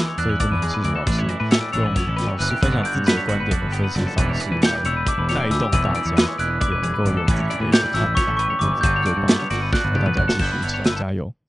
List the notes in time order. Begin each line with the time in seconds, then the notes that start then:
Already playing: E2 E3 G#3 E4 E6
0.06 C#5
0.17 E2 D4 D5 F#6, closed hi-hat
0.29 E4 B4
0.40 D4 D5 D6, kick, closed hi-hat
0.51 E2 B4
0.62 G#3 G#4, closed hi-hat
0.74 B4
0.84 D2 E3 D5, closed hi-hat
0.96 A4
1.06 A1 A2 D4 B4, kick, closed hi-hat
1.19 E4 C#5
1.29 E3 D5, closed hi-hat
1.40 A2 B4
1.51 G3 C#5 E6, snare, closed hi-hat
1.61 D5
1.73 A1 D4 C#5 E6, closed hi-hat
1.84 E4 B4
1.95 B3 C#5, kick, snare, closed hi-hat
2.06 A1 C#4 A4
2.17 G3 B4, snare, closed hi-hat
2.28 C#5
2.39 F#1 E3 B4 F#6, closed hi-hat
2.50 G4
2.61 G1 G2 D3 B3 D4 B4, kick, closed hi-hat
2.66 F#4
2.73 C#5
2.84 D3 D5 G6, closed hi-hat
2.95 G2 C#5
3.07 B3 B4 B6, snare, closed hi-hat
3.17 C#5
3.28 G1 F#4 D5, closed hi-hat
3.40 B4
3.51 D4 D5, kick, closed hi-hat
3.61 G1 B4
3.72 B3 G4, closed hi-hat
3.84 B4
3.95 F#1 D3 D5, snare, closed hi-hat
4.07 A4
4.18 E1 E2 E3 G3 D4 E4 B4, kick, closed hi-hat
4.29 C#5
4.40 E3 D5, closed hi-hat
4.51 E2 B4
4.62 G3 C#5 G6, snare, closed hi-hat
4.75 D5
4.84 E1 E4 C#5 E6, closed hi-hat
4.97 B4
5.07 D4 D5 D6, kick, closed hi-hat
5.18 E1 B4
5.29 G3 C#5, snare, closed hi-hat
5.40 D5
5.50 D2 E3 B4 E6, snare, closed hi-hat
5.63 G4
5.72 E1 E2 E3 G#3 D4 E4 B4 E6, kick, closed hi-hat
5.85 C#5
5.95 E3 D5, closed hi-hat
6.05 E2 C#5
6.17 G#3 B4, snare, closed hi-hat
6.28 C#5
6.38 E1 E4 D5 F#6, closed hi-hat
6.50 B4
6.61 E2 D5 D6, kick, closed hi-hat
6.72 E1 B4
6.83 F#2 G#4, closed hi-hat
6.94 B4
7.05 G#1 G#2 D5, closed hi-hat
7.17 A4
7.27 A1 A2 E3 G3 C#4 E4 B4, kick, closed hi-hat
7.39 C#5
7.50 E3 D5, closed hi-hat
7.60 A2 B4
7.72 G3 C#5 G6, snare, closed hi-hat
7.83 D5
7.94 A1 E4 C#5 E6, snare, closed hi-hat
8.06 B4
8.15 C#4 C#5 C#6, kick, snare, closed hi-hat
8.28 A1 A4
8.37 B4 C#6, closed hi-hat
8.41 G3
8.50 C#5
8.59 G1 E3 B4 D6, closed hi-hat
8.73 G4
8.81 G1 G2 D3 B3 D4 B4 G6, kick, closed hi-hat
8.86 F#4
8.96 C#5
9.05 D3 D5, closed hi-hat
9.17 G2 C#5
9.28 B3 B4, snare, closed hi-hat
9.40 C#5
9.50 G1 F#4 D5, snare, closed hi-hat
9.62 B4
9.73 D4 D5 F#6, kick, snare
9.84 G1 B4
9.95 B3 G4, mid tom
10.06 B4, mid tom
10.17 F#1 D3 D5 F#6, kick
10.28 A4, snare
10.39 G1 G2 D3 B3 D4 E4 A4 G6, kick, crash
10.51 B4
10.62 G1 E4 C#5, closed hi-hat
10.74 C#5
10.84 D3 B4 E6, snare, closed hi-hat
10.96 A4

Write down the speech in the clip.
所以真的很谢谢老师，用老师分享自己的观点跟分析方式来带动大家，也能够有自己的一个看法。我觉得这是最棒的。那大家继续一起来加油。